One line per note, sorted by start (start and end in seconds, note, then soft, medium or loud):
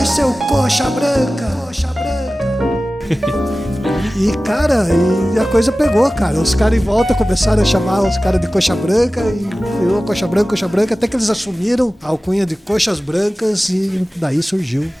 0.00 0.20 D#2 medium
0.00 0.45 F3 medium
0.00 0.45 G#3 soft
0.00 0.45 A#3 medium
0.00 0.46 D#4 medium
0.09 0.38 A#5 medium
0.20 0.51 F2 medium
0.41 0.73 G#5 loud
0.52 0.82 G#2 medium
0.71 1.11 F#5 medium
0.83 1.14 C3 medium
0.83 1.01 F#3 soft
0.83 1.01 A#3 soft
0.83 1.01 C4 soft
0.83 1.01 D#4 medium
1.15 1.45 A#2 medium
1.15 1.32 F#3 medium
1.15 1.32 A#3 medium
1.15 1.33 C4 soft
1.15 1.33 D#4 medium
1.47 1.77 F2 medium
1.78 2.08 D#2 medium
1.96 2.29 F5 medium
2.09 2.39 C#2 medium
2.28 2.39 D#5 medium
2.40 2.70 C2 medium
2.40 2.60 C#5 medium
2.59 2.70 G#3 medium
2.59 2.70 C4 medium
2.59 2.70 C#4 medium
2.59 2.70 F4 medium
2.59 3.00 A#4 medium
2.71 3.02 A#1 medium
3.03 3.33 C#2 medium
3.23 4.44 D5 medium
3.33 3.64 D2 medium
3.33 3.80 G#3 medium
3.33 3.81 C4 medium
3.33 3.81 D4 medium
3.33 3.81 F4 medium
3.65 3.95 C2 medium
3.84 3.95 B3 medium
3.84 3.95 D4 medium
3.84 3.95 D#4 medium
3.84 3.95 G4 medium
3.95 4.26 G1 medium
4.27 4.58 D2 medium
4.27 4.45 B3 medium
4.27 4.45 D4 soft
4.27 4.45 D#4 soft
4.27 4.45 G4 medium
4.47 4.76 D#5 medium
4.59 4.89 D#2 medium
4.90 5.20 F2 medium
4.90 5.37 A#3 medium
4.90 5.37 C4 medium
4.90 5.37 D#4 medium
4.90 5.37 F#4 medium
4.90 5.08 C5 medium
5.10 5.42 A#4 medium
5.21 5.32 F#2 medium
5.32 5.42 D#2 soft
5.41 5.52 C2 medium
5.41 5.73 C5 medium
5.53 5.83 D#2 medium
5.72 5.84 C#5 medium
5.84 6.15 F2 medium
5.84 6.02 D#5 loud
6.06 7.01 F5 medium
6.16 6.46 C#2 medium
6.36 6.76 A3 medium
6.36 6.76 C4 soft
6.36 6.77 D#4 medium
6.36 6.77 F#4 medium
6.47 6.77 C2 medium
6.78 7.08 F1 medium
6.99 7.27 F#5 loud
7.09 7.39 F#1 medium
7.41 7.71 G#1 medium
7.41 7.47 D#5 medium
7.60 8.00 A#3 medium
7.60 8.01 C4 medium
7.60 8.01 D#4 medium
7.60 8.01 F#4 medium
7.60 7.90 C5 medium
7.72 8.02 A#1 medium
8.03 8.33 C2 medium
8.03 8.24 F5 medium
8.22 9.24 D#5 medium
8.35 8.65 F2 medium
8.66 8.96 F#2 medium
8.66 8.84 A3 medium
8.66 8.84 C4 soft
8.66 8.84 D#4 soft
8.66 8.84 F#4 medium
8.97 9.27 F2 medium
9.17 9.27 A3 medium
9.17 9.28 C4 medium
9.17 9.28 D#4 medium
9.17 9.28 A4 medium
9.28 9.59 A2 medium
9.48 12.64 A#2 medium
9.56 12.71 A#1 medium
9.56 12.72 G#3 soft
9.62 12.80 A#3 soft
9.62 9.98 A#4 medium
9.72 12.88 C#4 medium
9.92 13.04 F4 soft
9.99 13.11 A#4 soft
10.07 13.19 C#5 soft
10.17 13.29 F5 soft
10.27 13.39 A#5 soft
10.38 13.50 C#6 soft
10.49 13.61 F6 soft